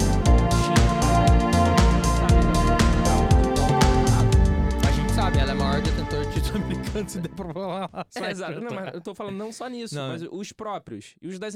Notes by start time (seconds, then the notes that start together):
Already playing: E3 A3 C4 G4
0.00 G1, open hi-hat
0.13 closed hi-hat
0.26 A#1 D3 F3 A#3 D4 F4 A#4 F5, kick, closed hi-hat
0.38 closed hi-hat
0.51 A#1, open hi-hat
0.64 closed hi-hat
0.77 A#1, kick, snare, clap, closed hi-hat
0.89 closed hi-hat
1.02 A#1 D4 F4 A#4 G5, open hi-hat
1.15 closed hi-hat
1.27 A#1, kick, closed hi-hat
1.40 closed hi-hat
1.53 F2, open hi-hat
1.66 D4 F4 A#4 A#5, snare, closed hi-hat
1.78 A#1, kick, snare, clap, closed hi-hat
1.91 closed hi-hat
2.04 A#1, open hi-hat
2.17 closed hi-hat
2.29 D#1 D#3 D#4 F4 A#4 F5, kick, closed hi-hat
2.42 closed hi-hat
2.54 D#1, open hi-hat
2.67 closed hi-hat
2.80 D#1, kick, snare, clap, closed hi-hat
2.93 closed hi-hat
3.05 D#1 C4 G4 A4 G5, open hi-hat
3.18 closed hi-hat
3.31 F1 A3 C4 G4, kick, closed hi-hat, high tom
3.44 closed hi-hat, high tom
3.56 F1, open hi-hat
3.69 C4 G4 A4 A5, closed hi-hat, mid tom
3.82 F1, kick, snare, clap, closed hi-hat, mid tom
3.94 closed hi-hat
4.07 F1, mid tom, open hi-hat
4.20 closed hi-hat, mid tom
4.32 G1 G3 A#3 D4 A4, kick, closed hi-hat, sub drop
4.45 closed hi-hat
4.58 G1
4.71 closed hi-hat
4.83 G1, kick, snare, closed hi-hat
4.96 closed hi-hat
5.09 G1, closed hi-hat
5.21 closed hi-hat
5.34 G1, kick, closed hi-hat
5.47 closed hi-hat
5.59 D2, closed hi-hat
5.73 snare, closed hi-hat
5.85 G1, kick, snare, closed hi-hat
5.98 closed hi-hat
6.11 G1, closed hi-hat
6.24 closed hi-hat
6.36 C2 G3 C4 E4, kick, closed hi-hat
6.49 closed hi-hat
6.61 C2
6.74 closed hi-hat
6.87 C2, kick, snare, closed hi-hat
7.00 closed hi-hat
7.12 C2, closed hi-hat
7.25 closed hi-hat
7.38 C2, kick, closed hi-hat
7.51 closed hi-hat
7.63 C2, closed hi-hat
7.76 closed hi-hat
7.89 G1, kick, snare, closed hi-hat
8.01 closed hi-hat
8.14 G1, closed hi-hat
8.27 closed hi-hat